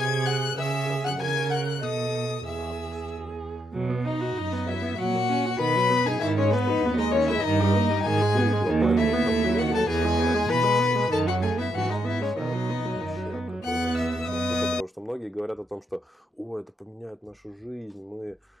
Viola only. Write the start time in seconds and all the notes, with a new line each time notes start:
Already playing: G#4
0.58 G#4
1.20 A#4
1.82 A4
2.46 G#4
3.73 F#3
3.89 B3
4.05 D#4
4.21 F#4
4.37 D#4
4.52 B3
4.68 F#3
4.82 B3
4.98 F#3
5.15 A#3
5.29 C#4
5.45 F#4
5.60 D#3
5.76 F#3
5.91 B3
6.06 D#4
6.22 D#3
6.38 G#3
6.53 B3
6.69 D#4
6.86 B3
6.99 G#3
7.15 D#3
7.29 G#3
7.44 D#3
7.60 G3
7.75 A#3
7.90 G3
8.06 D#3
8.22 G#3
8.37 B3
8.53 G#3
8.68 D#3
8.82 F#3
8.98 A3
9.13 B3
9.28 A3
9.44 F#3
9.60 D#3
9.74 F#3
9.89 E3
10.04 G#3
10.19 B3
10.35 G#3
10.49 E3
10.64 G#3
10.79 B3
10.95 G#3
11.10 D#3
11.27 F#3
11.43 A3
11.58 B3
11.74 E3
11.89 G#3
12.04 B3
12.21 G#3
12.37 D#3
12.53 F#3
12.70 B3
12.85 F#3
13.01 D#3
13.16 F#3
13.33 B3
13.48 F#3
13.64 B3
14.26 B3